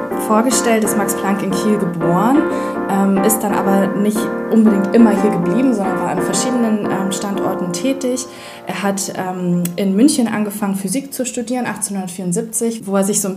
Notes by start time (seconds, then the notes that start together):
0.10 A#2 G3 C4 D4 G4
0.51 A#2 G3 C4 D4 F4
0.85 D#2 G3 A#3 C4 F4
1.01 D#2 G3 A#3 C4 F4
1.50 D#2 G3 A#3 C4 F4
2.00 A#2 G3 C4 D4 F4
2.34 A#2 G3 C4 D4 F4
2.50 A#2 G3 C4 D4 F4
2.75 A#2 G3 C4 D4 F4
3.16 A#2 G3 C4 D4 G4
3.50 D#2 G3 A#3 C4 F4
3.65 D#2 G3 A#3 C4 F4
4.15 D#2 G3 A#3 C4 F4
4.65 A#2 G3 C4 D4 F4
4.99 A#2 G3 C4 D4 F4
5.17 A#2 G3 C4 D4 G4
5.42 A#2 G3 C4 D4 F4
5.84 A#2 G3 C4 D4 F4
6.17 D#2 G3 A#3 C4 F4
6.33 D#2 G3 A#3 C4 G4
6.84 D#2 G3 A#3 C4 F4
7.31 A#2 G3 C4 D4
7.36 F4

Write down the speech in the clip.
vorgestellt, ist Max Planck in Kiel geboren, ähm, ist dann aber nicht unbedingt immer hier geblieben, sondern war an verschiedenen ähm, Standorten tätig. Er hat ähm, in München angefangen, Physik zu studieren, 1874, wo er sich so ein